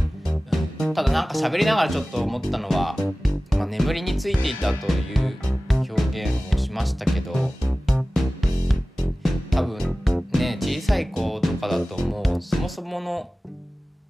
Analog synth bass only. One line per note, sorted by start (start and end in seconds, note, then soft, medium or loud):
0.25 0.37 D#2 loud
0.52 0.64 D#2 loud
0.80 0.91 D#3 loud
1.07 1.19 D#2 loud
1.34 1.46 D#3 loud
1.61 1.73 D#2 loud
1.89 2.01 F1 medium
2.16 2.28 G1 loud
2.43 2.55 G1 loud
2.71 2.82 G1 loud
2.98 3.10 G2 loud
3.25 3.37 G1 loud
3.52 3.64 G2 medium
3.80 3.92 G1 loud
4.07 4.19 G1 medium
4.34 4.46 C2 loud
4.62 4.73 C2 loud
4.89 5.01 C2 loud
5.16 5.28 C3 loud
5.43 5.55 C2 loud
5.70 5.82 C3 loud
5.98 6.10 C2 loud
6.25 6.37 B1 loud
6.52 6.64 C2 loud
6.80 6.91 C2 loud
7.07 7.19 C2 loud
7.34 7.46 C3 loud
7.61 7.73 C2 loud
7.89 8.00 C3 loud
8.16 8.28 C2 loud
8.43 8.79 F1 loud
8.98 9.10 F1 loud
9.25 9.37 F1 loud
9.52 9.64 F2 loud
9.80 9.92 F1 loud
10.07 10.19 F2 loud
10.34 10.46 F1 medium
10.62 10.73 G1 loud
10.89 11.01 F1 loud
11.16 11.28 F1 loud
11.43 11.55 F1 loud
11.71 11.82 F2 loud
11.98 12.10 F1 loud
12.25 12.37 F2 loud
12.53 12.64 F1 loud